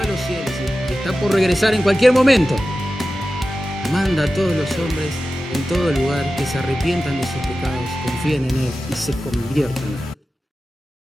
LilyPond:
<<
  \new Staff \with { instrumentName = "Lead electric guitar" } { \time 4/4 \key d \minor \tempo 4 = 142 e''4 d''4 c''8 e''8 f''4 | g''4. a''8 b''4 b''4 | g''4 g''8 d''2 r8 | r4. d''8 f''4 g''4 |
f''4 g''4 a''4. r8 | r1 | }
  \new Staff \with { instrumentName = "Tonewheel organ" } { \time 4/4 \key d \minor <c' g' d''>2.~ <c' g' d''>8 <g d' a'>8~ | <g d' a'>1~ | <g d' a'>2.~ <g d' a'>8 <f c' g'>8~ | <f c' g'>1~ |
<f c' g'>1 | <d' a' e''>1 | }
  \new Staff \with { instrumentName = "Distorted electric guitar" } { \clef bass \time 4/4 \key d \minor <c g c'>2.~ <c g c'>8 <g, d g>8~ | <g, d g>2. <g, d g>8 <g, d g>8~ | <g, d g>2. <g, d g>8 <f, c f>8~ | <f, c f>2. <f, c f>8 <f, c f>8~ |
<f, c f>2. <f, c f>8 r8 | r1 | }
  \new Staff \with { instrumentName = "Overdriven electric guitar" } { \clef bass \time 4/4 \key d \minor <c g c'>4. <c g c'>4. <c g c'>8 <g, d g>8~ | <g, d g>4 <g, d g>4. <g, d g>4 <g, d g>8~ | <g, d g>4 <g, d g>4. <g, d g>4 <f, c f>8~ | <f, c f>4 <f, c f>4. <f, c f>4 <f, c f>8~ |
<f, c f>4 <f, c f>4. <f, c f>4 r8 | d,4 a,4 g,8 c4 d,8 | }
  \new Staff \with { instrumentName = "Picked electric bass" } { \clef bass \time 4/4 \key d \minor c,4 c,8 c,8 c,8 c,8 a,,8 g,,8 | g,,4 g,,8 g,,8 g,,8 g,,8 f,,8 g,,8 | g,,4 g,,8 g,,8 g,,8 g,,8 e,,8 f,,8 | f,,4 f,,8 f,,8 f,,8 f,,8 d,,8 f,,8 |
f,,4 f,,8 f,,8 f,,8 f,,8 d,,8 c,8 | d,,4 a,,4 g,,8 c,4 d,,8 | }
  \new DrumStaff \with { instrumentName = "Drums" } \drummode { \time 4/4 <cymc bd>8 cymc8 <cymc sn>8 <cymc bd>8 <cymc bd>8 cymc8 <cymc sn>8 <cymc bd>8 | cymc8 cymc8 <cymc sn>8 <cymc bd>8 <cymc bd>8 cymc8 <cymc sn>8 cymc8 | <cymc bd>8 cymc8 <cymc sn>8 <cymc bd>8 <cymc bd>8 cymc8 <cymc sn>8 <cymc bd>8 | cymc8 cymc8 <cymc sn>8 <cymc bd>8 <cymc bd>8 cymc8 <cymc sn>8 cymc8 |
<cymc bd>8 cymc8 <cymc sn>8 <cymc bd>8 <cymc bd>8 cymc8 <cymc sn>8 cymc8 | <cymc bd>8 <hho sn>8 <hho sn>8 <hho bd>8 <hho bd>8 hho8 <hho sn>8 hho8 | }
>>